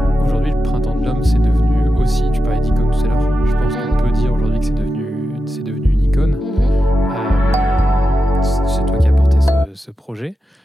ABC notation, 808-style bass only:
X:1
M:4/4
L:1/16
Q:1/4=124
K:F#phr
V:1 name="808-style bass" clef=bass
D,,,8- D,,,2 A,,,6 | D,,,6 D,,,3 F,,,3 D,,,2 z2 | D,,,8 z8 | F,,,4 z2 F,,,4 z2 F,,,4 |
F,,,8- F,,,2 C,,6 |]